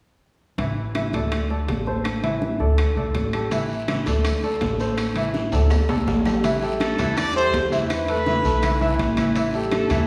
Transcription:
0.58 upright bass A1, grand piano E3 E4 E5, high bongo, high timbale
0.77 high conga
0.95 grand piano E3 E4 E5, high bongo, high conga, high timbale, claves
1.13 upright bass D2, grand piano A3 A4 D5, high bongo, high conga, high timbale
1.32 high bongo, high conga, high timbale, claves
1.50 grand piano A3 A4 D5, high bongo, high conga
1.68 upright bass A1, high bongo, low bongo, high timbale, low timbale
1.87 grand piano A3 A4 C5, high bongo, high conga
2.04 high bongo, high conga, high timbale, claves
2.23 grand piano E3 E4 E5, high conga, high timbale
2.42 high bongo, high conga
2.59 upright bass D2, grand piano A3 A4 D5, high bongo, high conga
2.78 high bongo, high conga, high timbale, claves
2.96 upright bass B1, grand piano A3 A4 D5, high bongo, high conga
3.15 upright bass A1, high bongo, low bongo, high conga, high timbale
3.33 grand piano G3 G4 A4, high bongo, high conga, high timbale, claves
3.51 grand piano E3 E4 E5, high bongo, high conga, high timbale, long guiro, maracas
3.69 high conga, maracas
3.88 grand piano E3 E4 E5, high bongo, high conga, high timbale, short guiro, claves, maracas
4.06 upright bass D2, grand piano A3 A4 D5, high bongo, high conga, high timbale, short guiro, maracas
4.24 high bongo, high conga, high timbale, long guiro, claves, maracas
4.43 grand piano A3 A4 D5, high bongo, high conga, maracas
4.61 upright bass A1, high bongo, low bongo, high conga, high timbale, low timbale, short guiro, maracas
4.79 grand piano A3 A4 C5, high bongo, high conga, short guiro, maracas
4.97 high bongo, high conga, high timbale, long guiro, claves, maracas
5.16 grand piano E3 E4 E5, high conga, high timbale, maracas
5.34 high bongo, high conga, short guiro, maracas
5.52 upright bass D2, grand piano A3 A4 D5, high bongo, high conga, high timbale, short guiro, maracas
5.70 high bongo, high conga, low timbale, long guiro, claves, maracas
5.89 upright bass B1, grand piano A3 A4 D5, high bongo, high conga, low timbale, maracas
6.06 upright bass A1, high bongo, low bongo, high conga, low timbale, short guiro, maracas
6.25 grand piano G3 G4 A4, high bongo, low conga, low timbale, short guiro, claves, maracas
6.44 grand piano E3 E4 E5, high bongo, high conga, high timbale, long guiro, maracas
6.62 grand piano G3 G4 A4, high conga, maracas
6.80 trumpet section A4, high bongo, high conga, high timbale, short guiro, claves, maracas
6.98 upright bass E2, grand piano E3 E4 E5, high bongo, high conga, high timbale, short guiro, maracas
7.17 trumpet section D5, high bongo, high conga, high timbale, long guiro, claves, maracas
7.35 grand piano G3 G4 A4, trumpet section C5, high bongo, high conga, maracas
7.53 upright bass E2, high bongo, low bongo, high timbale, low timbale, short guiro, maracas
7.72 grand piano E3 E4 E5, high bongo, high conga, short guiro, maracas
7.90 trumpet section B4, high bongo, high conga, high timbale, long guiro, claves, maracas
8.08 grand piano A3 A4 B4, high conga, high timbale, maracas
8.26 grand piano E3 E4 E5, high bongo, high conga, short guiro, maracas
8.44 upright bass B1, grand piano A3 A4 B4, high bongo, high conga, short guiro, maracas
8.63 grand piano E3 E4 E5, high bongo, high conga, high timbale, long guiro, claves, maracas
8.81 grand piano E3 E4 E5, high bongo, maracas
8.99 upright bass A1, high bongo, low bongo, high conga, high timbale, short guiro, maracas
9.17 grand piano E3 E4 E5, high bongo, high conga, high timbale, short guiro, claves, maracas
9.35 grand piano E3 E4 E5, high bongo, high timbale, long guiro, maracas
9.53 grand piano G3 G4 A4, high conga, maracas
9.71 trumpet section A4, high bongo, high conga, high timbale, short guiro, claves, maracas
9.90 upright bass E2, grand piano E3 E4 E5, high bongo, high conga, high timbale, short guiro, maracas

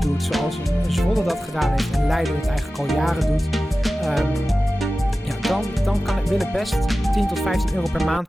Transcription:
Already playing: upright bass F2, string section C3 F3 A3 F4
0.02 cross-stick, closed hi-hat, shaker
0.20 closed hi-hat, shaker
0.33 upright bass D#2, synth pluck C4 F4 A4, flute F5, snare, clap, closed hi-hat
0.52 shaker
0.66 upright bass F2, flute D5, kick, closed hi-hat, shaker
0.84 shaker
0.97 synth pluck C4 F4 A4, kick, closed hi-hat
1.16 upright bass F2, flute D5, shaker
1.30 flute F5, cross-stick, closed hi-hat, shaker
1.48 shaker
1.61 upright bass A#1, synth pluck C4 F4 A4, flute G5, kick, closed hi-hat
1.79 snare, clap, shaker
1.93 upright bass D#2, string section G3 A#3 D#4 G4, flute F5, kick, closed hi-hat, shaker
2.12 shaker
2.25 synth pluck D#4 G4 A#4, closed hi-hat
2.43 upright bass D2, flute D#5, kick, shaker
2.57 closed hi-hat, shaker
2.75 closed hi-hat, shaker
2.89 upright bass D2, synth pluck D#4 G4 A#4, flute F5, closed hi-hat
3.07 shaker
3.21 upright bass D#2, flute D#5, kick, closed hi-hat, shaker
3.39 closed hi-hat, shaker
3.53 synth pluck D#4 G4 A#4, snare, closed hi-hat
3.71 upright bass D#2, flute D5, kick, shaker
3.84 flute D#5, cross-stick, snare, clap, closed hi-hat, shaker
4.03 closed hi-hat, shaker
4.17 upright bass C2, synth pluck D#4 G4 A#4, closed hi-hat, high timbale
4.35 high timbale, shaker
4.49 upright bass G1, string section D3, flute F5, kick, closed hi-hat, shaker
4.67 shaker
4.81 synth pluck D4 G4 A#4, closed hi-hat
4.99 upright bass A1, flute G5, kick, shaker
5.13 cross-stick, closed hi-hat, shaker
5.31 closed hi-hat, shaker
5.44 upright bass G1, synth pluck D4 G4 A#4, flute F5, snare, clap, closed hi-hat
5.63 shaker
5.76 upright bass G1, flute D5, kick, closed hi-hat, shaker
5.95 shaker
6.08 synth pluck D4 G4 A#4, kick, closed hi-hat
6.26 upright bass G1, flute D5, shaker
6.40 flute F5, cross-stick, closed hi-hat, shaker
6.58 shaker
6.72 upright bass A#1, synth pluck D4 G4 A#4, flute G5, kick, closed hi-hat
6.89 snare, clap, shaker
7.04 upright bass D#2, string section D#4, flute G5, kick, closed hi-hat, shaker
7.22 shaker
7.36 synth pluck D#4 G4 A#4, closed hi-hat
7.54 upright bass D2, flute A#5, kick, shaker
7.68 cross-stick, closed hi-hat, shaker
7.86 closed hi-hat, shaker
8.00 upright bass D2, synth pluck D#4 G4 A#4, flute G5, closed hi-hat

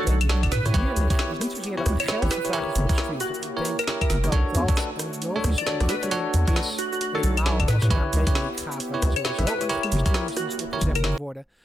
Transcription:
Already playing: analog synth pad A3 D4 F#4 C#5
0.00 tine electric piano D4 F#4 A4 C#5, synth pluck A4
0.07 wobble bass B1, open hi-hat, cabasa
0.21 closed hi-hat, cabasa, claves
0.29 tine electric piano D4 F#4 A4 C#5, snare, cabasa
0.43 wobble bass F#1, tine electric piano D4 F#4 A4 D5, kick, closed hi-hat, claves
0.52 wobble bass A2, analog synth pad B3 E4 G4 C#5, synth pluck B4, snare, open hi-hat, cabasa
0.66 wobble bass A2, tine electric piano E4 G4 B4 C#5, cross-stick, closed hi-hat, cabasa
0.74 wobble bass A1, tine electric piano E4 G4 B4 C#5, kick, closed hi-hat, cabasa
0.96 wobble bass C#2, open hi-hat, cabasa
1.10 tine electric piano E4 G4 B4 C#5, kick, closed hi-hat, cabasa
1.19 tine electric piano E4 G4 B4 C#5, snare, cabasa
1.41 cross-stick, open hi-hat, cabasa
1.55 cabasa
1.64 closed hi-hat, cabasa
1.77 tine electric piano E4 G4 B4 C#5
1.86 wobble bass C#2, cross-stick, open hi-hat, cabasa
2.00 synth pluck C#5, closed hi-hat, cabasa, claves
2.08 tine electric piano E4 G4 B4 C#5, synth pluck C#5, snare, cabasa
2.22 wobble bass A1, tine electric piano E4 G4 B4 E5, cross-stick, closed hi-hat
2.31 synth pluck B4, snare, open hi-hat, cabasa
2.45 tine electric piano E4 G4 B4 C#5, closed hi-hat, cabasa
2.53 analog synth pad A#3 G4, tine electric piano E4 G4 A#4 C#5, closed hi-hat, cabasa
2.75 wobble bass F#1, open hi-hat, cabasa
2.89 tine electric piano E4 G4 A#4 C#5, kick, closed hi-hat, cabasa
2.98 tine electric piano E4 G4 A#4 C#5, snare, cabasa
3.20 synth pluck F#4, open hi-hat, cabasa
3.34 cabasa
3.43 closed hi-hat, cabasa
3.57 tine electric piano E4 G4 A#4 C#5
3.65 open hi-hat, cabasa
3.79 synth pluck A#4, closed hi-hat, cabasa, claves
3.87 tine electric piano E4 G4 A#4 C#5, snare, cabasa
4.01 tine electric piano E4 G4 A#4 E5, synth pluck A#4, kick, closed hi-hat, claves
4.10 wobble bass F#1, synth pluck A#4, snare, open hi-hat, cabasa
4.24 tine electric piano E4 G4 A#4 C#5, cross-stick, closed hi-hat, cabasa
4.32 wobble bass B1, analog synth pad A3 D4 F#4, tine electric piano D4 F#4 A4 C#5, kick, closed hi-hat, cabasa
4.55 wobble bass E2, open hi-hat, cabasa
4.68 tine electric piano D4 F#4 A4 C#5, kick, closed hi-hat, cabasa
4.77 tine electric piano D4 F#4 A4 B4, snare, cabasa
4.99 cross-stick, open hi-hat, cabasa
5.13 cabasa
5.22 closed hi-hat, cabasa
5.36 tine electric piano D4 F#4 A4 C#5
5.44 wobble bass D2, cross-stick, open hi-hat, cabasa
5.58 synth pluck D5, closed hi-hat, cabasa, claves
5.66 tine electric piano D4 F#4 A4 C#5, synth pluck D5, snare, cabasa
5.80 wobble bass B1, tine electric piano D4 F#4 A4 D5, cross-stick, closed hi-hat
5.89 synth pluck B4, snare, open hi-hat, cabasa
6.03 tine electric piano D4 F#4 A4 C#5, closed hi-hat, cabasa
6.11 tine electric piano D4 F#4 A4 C#5, closed hi-hat, cabasa
6.34 wobble bass E2, open hi-hat, cabasa
6.48 tine electric piano D4 F#4 A4 C#5, kick, closed hi-hat, cabasa
6.56 tine electric piano D4 F#4 A4 B4, snare, cabasa
6.79 synth pluck F#4, open hi-hat, cabasa
6.93 synth pluck F#4, cabasa
7.01 synth pluck F#4, closed hi-hat, cabasa
7.15 tine electric piano D4 F#4 A4 C#5, synth pluck A4
7.23 wobble bass B1, open hi-hat, cabasa
7.37 closed hi-hat, cabasa, claves
7.46 tine electric piano D4 F#4 A4 C#5, snare, cabasa
7.60 wobble bass F#1, tine electric piano D4 F#4 A4 D5, kick, closed hi-hat, claves
7.68 wobble bass A2, analog synth pad B3 E4 G4, synth pluck B4, snare, open hi-hat, cabasa
7.82 wobble bass A2, tine electric piano E4 G4 B4 C#5, cross-stick, closed hi-hat, cabasa
7.90 wobble bass A1, tine electric piano E4 G4 B4 C#5, kick, closed hi-hat, cabasa
8.13 wobble bass C#2, open hi-hat, cabasa
8.27 tine electric piano E4 G4 B4 C#5, kick, closed hi-hat, cabasa
8.35 tine electric piano E4 G4 B4 C#5, snare, cabasa
8.58 open hi-hat, cabasa
8.72 cabasa
8.80 closed hi-hat, cabasa
8.94 tine electric piano E4 G4 B4 C#5
9.02 wobble bass C#2, cross-stick, open hi-hat, cabasa
9.16 synth pluck C#5, closed hi-hat, cabasa, claves
9.25 tine electric piano E4 G4 B4 C#5, synth pluck C#5, snare, cabasa
9.39 wobble bass A1, tine electric piano E4 G4 B4 E5, cross-stick, closed hi-hat
9.47 synth pluck B4, snare, open hi-hat, cabasa
9.61 tine electric piano E4 G4 B4 C#5, closed hi-hat, cabasa
9.69 analog synth pad A#3 E4, tine electric piano E4 G4 A#4 C#5, closed hi-hat, cabasa
9.83 closed hi-hat, claves
9.92 wobble bass F#1, open hi-hat, cabasa
10.06 tine electric piano E4 G4 A#4 C#5, kick, closed hi-hat, cabasa
10.14 tine electric piano E4 G4 A#4 C#5, snare, cabasa
10.28 open hi-hat
10.37 synth pluck F#4, cross-stick, open hi-hat, cabasa
10.51 cabasa
10.59 closed hi-hat, cabasa
10.73 tine electric piano E4 G4 A#4 C#5
10.81 wobble bass F#1, kick, open hi-hat, cabasa
10.95 synth pluck A#4, closed hi-hat, cabasa, claves
11.04 tine electric piano E4 G4 A#4 C#5, snare, cabasa

